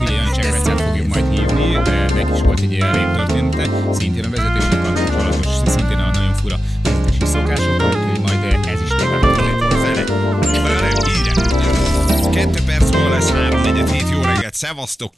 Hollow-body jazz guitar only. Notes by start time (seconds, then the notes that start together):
0.66 D#3 A3 C4
1.15 D#3 A3 C4
1.51 F3 G#3 D4
1.86 F3 G#3 D4
2.93 D#3 A3 C4
3.29 D#3 A3 C4
4.72 F3 G#3 D4
5.67 F3 G#3 D4
6.86 F3 G#3 D4
7.21 F3 G#3 D4
9.23 D#3 A3 C4
9.71 D#3 A3 C4
10.42 F3 A#3 D4
11.37 G3 A#3 E4
12.09 G3 A#3 E4
12.81 D#3 A3 C4
13.29 A3 C4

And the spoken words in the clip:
Ugye Jani Csekvecát fogjuk majd hívni, eh, neki is volt egy ilyen rémtörténete, szintén a vezetéssel kapcsolatos, szintén a nagyon fura vezetési szokásokkal, úgyhogy majd eh, ez is témák lesz. Akkor zene. Vagy ha nem, hírek. Jövünk. Kettő perc múlva lesz háromnegyed hét. Jó reggelt, szevasztok.